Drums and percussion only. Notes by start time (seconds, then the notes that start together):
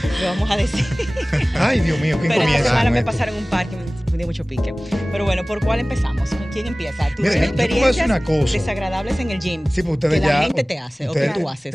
0.04 kick, closed hi-hat, shaker
0.25 shaker
0.39 kick, closed hi-hat, shaker
0.59 kick, snare, closed hi-hat, shaker
0.73 snare, closed hi-hat, low conga, shaker
0.94 closed hi-hat, high conga, shaker
1.08 closed hi-hat, high conga, low conga, shaker
1.29 closed hi-hat, shaker
1.43 kick, closed hi-hat, high conga, shaker
1.63 shaker
1.78 kick, closed hi-hat, shaker
1.98 closed hi-hat, high conga, shaker
2.13 snare, closed hi-hat, shaker
2.33 shaker
2.48 closed hi-hat, low conga, shaker
2.68 closed hi-hat, shaker
2.82 kick, closed hi-hat, shaker
3.02 shaker
3.17 closed hi-hat, shaker
3.37 closed hi-hat, shaker
3.52 snare, closed hi-hat, low conga, shaker
3.72 closed hi-hat, high conga, shaker
3.87 closed hi-hat, high conga, low conga, shaker
4.07 kick, closed hi-hat, shaker
4.22 closed hi-hat, high conga, shaker
4.42 shaker
4.57 kick, closed hi-hat, shaker
4.77 closed hi-hat, high conga, shaker
4.91 snare, closed hi-hat, shaker
5.11 snare, shaker
5.27 kick, closed hi-hat, low conga, shaker
5.47 closed hi-hat, shaker
5.62 kick, closed hi-hat, shaker
5.82 shaker
5.97 kick, closed hi-hat, shaker
6.18 kick, snare, closed hi-hat, shaker
6.31 snare, closed hi-hat, low conga, shaker
6.52 closed hi-hat, high conga, shaker
6.66 closed hi-hat, high conga, low conga, shaker
6.87 closed hi-hat, shaker
7.01 kick, closed hi-hat, high conga, shaker
7.22 shaker
7.36 kick, closed hi-hat, shaker
7.56 closed hi-hat, high conga, shaker
7.70 snare, closed hi-hat, shaker
7.92 shaker
8.07 closed hi-hat, low conga, shaker
8.26 closed hi-hat, shaker
8.41 kick, closed hi-hat, shaker
8.61 closed hi-hat, shaker
8.76 closed hi-hat, shaker
8.97 closed hi-hat, shaker
9.10 snare, closed hi-hat, low conga, shaker
9.31 closed hi-hat, high conga, shaker
9.45 closed hi-hat, high conga, low conga, shaker
9.66 kick, closed hi-hat, shaker
9.80 closed hi-hat, high conga, shaker
10.01 closed hi-hat, shaker
10.16 kick, closed hi-hat, shaker
10.36 closed hi-hat, high conga, shaker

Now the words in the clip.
Lo vamos a decir. Ay, Dios mío, ¿quién Pero esta comienza semana me esto? pasaron un par que me dio mucho pique. Pero bueno, ¿por cuál empezamos? ¿Con ¿Quién empieza? ¿Tú Mira, tienes yo te voy a decir experiencias una cosa. desagradables en el gym Sí, pues ustedes que ya. la gente te hace o ustedes- que tú haces.